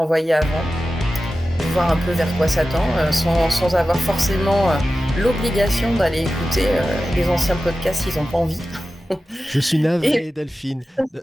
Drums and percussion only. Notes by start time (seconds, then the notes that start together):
0.42 kick, crash
0.72 crash
1.01 kick, crash
1.31 crash
1.59 snare, crash
1.89 kick, crash
2.18 crash
2.47 kick, crash
2.77 kick, crash
3.06 crash
3.35 kick, crash
3.64 crash
3.93 snare, crash
4.22 kick, crash
4.51 crash
4.66 snare
4.79 kick, crash
5.08 kick, crash
5.38 crash
5.66 kick, crash
5.96 crash
6.25 snare, crash
6.54 kick, crash
6.83 crash
7.12 kick, crash
7.42 kick, crash
7.71 crash
7.99 kick, crash
8.29 crash
8.59 snare
8.74 snare
9.01 high tom
9.17 mid tom
9.46 floor tom
9.60 floor tom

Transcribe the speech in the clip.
envoyer avant de voir un peu vers quoi s'attend, euh, sans, sans, avoir forcément euh, l'obligation d'aller écouter euh, les anciens podcasts s'ils n'ont pas envie. Je suis navré, Et... Delphine,